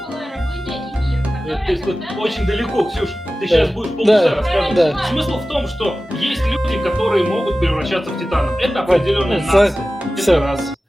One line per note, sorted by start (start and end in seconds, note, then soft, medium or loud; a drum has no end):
0.07 0.26 F3 medium
0.07 0.26 A#3 medium
0.07 0.27 C#4 medium
0.07 0.27 F4 medium
0.07 0.36 E5 medium
0.12 davul high medium
0.26 davul high soft
0.35 0.70 F1 medium
0.35 0.67 F5 medium
0.35 davul low loud
0.55 davul high soft
0.66 0.85 F3 medium
0.66 0.85 G#3 medium
0.66 0.85 C4 soft
0.66 0.85 F4 medium
0.66 0.95 G5 medium
0.66 davul high medium
0.83 davul high soft
0.94 1.29 C2 loud
0.94 1.26 F5 medium
0.94 davul high medium
1.24 1.43 F3 medium
1.24 1.43 G#3 medium
1.24 1.44 C4 soft
1.24 1.44 F4 medium
1.24 1.51 G#5 medium
1.24 davul high medium
1.53 1.70 F1 medium
1.53 davul low medium
1.69 davul high soft
1.82 2.01 F3 medium
1.82 2.01 G#3 medium
1.82 2.02 C4 medium
1.82 2.02 F4 medium
1.82 davul high medium
1.97 davul high soft
2.08 2.28 F3 medium
2.08 2.29 G#3 medium
2.08 2.29 C4 medium
2.08 2.29 F4 medium
2.08 2.37 E5 medium
2.08 davul high medium
2.35 2.71 A#1 medium
2.35 2.68 F5 loud
2.35 davul low loud
2.54 davul high soft
2.67 2.86 F3 medium
2.67 2.87 A#3 medium
2.67 2.87 C#4 medium
2.67 2.87 F4 medium
2.67 2.93 G5 medium
2.67 davul high medium
2.83 davul high soft
2.94 3.29 F2 loud
2.94 3.27 F5 loud
2.94 davul high medium
3.13 davul high soft
3.25 3.45 F3 medium
3.25 3.45 A#3 soft
3.25 3.45 C#4 medium
3.25 3.45 F4 medium
3.25 3.52 G#5 medium
3.25 davul high medium
3.41 davul high soft
3.52 3.70 A#1 medium
3.52 davul low medium
3.84 4.02 F3 medium
3.84 4.02 A#3 medium
3.84 4.03 C#4 medium
3.84 4.03 F4 medium
3.84 davul high medium
3.99 davul high soft
4.11 4.29 F3 medium
4.11 4.29 A#3 medium
4.11 4.30 C#4 medium
4.11 4.30 F4 medium
4.11 4.39 A#4 medium
4.11 davul high medium
4.35 4.71 F1 medium
4.40 4.70 C5 loud
4.40 davul low loud
4.69 4.87 F3 medium
4.69 4.87 G#3 medium
4.69 4.88 C4 medium
4.69 4.88 F4 medium
4.69 4.83 C#5 medium
4.69 davul high medium
4.85 davul high soft
4.95 5.30 C2 medium
4.95 5.27 C5 medium
4.95 davul high soft
5.13 davul high soft
5.24 5.44 F3 medium
5.24 5.45 G#3 medium
5.24 5.45 C4 soft
5.24 5.46 F4 medium
5.24 5.52 E5 medium
5.29 davul high medium
5.42 davul high soft
5.52 5.70 F1 medium
5.52 5.84 F5 medium
5.52 davul low medium
5.71 davul high soft
5.80 6.00 F3 medium
5.80 6.00 G#3 medium
5.80 6.01 C4 soft
5.80 6.01 F4 medium
5.85 6.09 E5 medium
5.85 davul high medium
5.98 davul high soft
6.08 6.27 F3 medium
6.08 6.28 G#3 medium
6.08 6.28 C4 medium
6.08 6.29 F4 medium
6.08 6.38 C#5 medium
6.08 davul high medium
6.36 6.70 C2 medium
6.36 7.77 C5 loud
6.36 davul low medium
6.53 davul high soft
6.66 6.85 E3 medium
6.66 6.86 G3 medium
6.66 6.86 C4 medium
6.66 6.87 E4 medium
6.66 davul high medium
6.82 davul high soft
6.93 7.28 G2 loud
6.93 davul high medium
7.10 davul high soft
7.23 7.42 E3 medium
7.23 7.43 G3 medium
7.23 7.43 C4 medium
7.23 7.44 E4 medium
7.23 davul high medium
7.40 davul high soft
7.50 7.68 C2 medium
7.54 davul low medium
7.68 davul high soft
7.80 7.99 E3 medium
7.80 7.99 G3 medium
7.80 7.99 C4 medium
7.80 7.99 E4 medium
7.80 davul high soft
7.96 davul high soft
8.06 8.25 E3 medium
8.06 8.25 G3 medium
8.06 8.32 G3 medium
8.06 8.26 C4 medium
8.06 8.26 E4 medium
8.06 8.34 A#4 medium
8.06 davul high medium
8.33 8.67 F2 medium
8.33 8.61 G#3 medium
8.33 8.61 C5 loud
8.33 davul low loud
8.49 davul high soft
8.61 8.82 F3 medium
8.61 8.82 G#3 medium
8.61 8.77 A#3 medium
8.61 8.83 C4 medium
8.61 8.83 F4 medium
8.61 8.74 C#5 medium
8.78 davul high soft
8.88 9.24 C2 medium
8.88 9.17 G#3 medium
8.88 9.21 C5 medium
8.88 davul high medium
9.06 davul high soft
9.18 9.39 F3 medium
9.18 9.40 G#3 medium
9.18 9.44 C4 medium
9.18 9.40 C4 medium
9.18 9.40 F4 medium
9.18 9.48 E5 medium
9.18 davul high medium
9.35 davul high soft
9.45 9.64 F2 medium
9.45 9.58 C4 medium
9.45 9.59 F5 loud
9.45 davul low medium
9.62 davul high soft
9.74 9.95 F3 medium
9.74 9.95 G#3 soft
9.74 9.95 C4 medium
9.74 10.01 E4 medium
9.74 9.95 F4 medium
9.74 10.00 G5 medium
9.74 davul high medium
9.89 davul high soft
9.99 10.22 F3 medium
9.99 10.26 C#4 medium
9.99 10.26 F5 medium
9.99 davul high medium
10.04 10.22 G#3 medium
10.04 10.22 C4 medium
10.04 10.23 F4 medium
10.25 10.63 A#1 medium
10.25 10.56 C#4 medium
10.25 10.55 E5 medium
10.25 davul low medium
10.43 davul high soft
10.56 10.74 F3 medium
10.56 10.74 A#3 medium
10.56 10.74 C#4 medium
10.56 10.74 F4 medium
10.56 10.74 F5 loud
10.56 davul high medium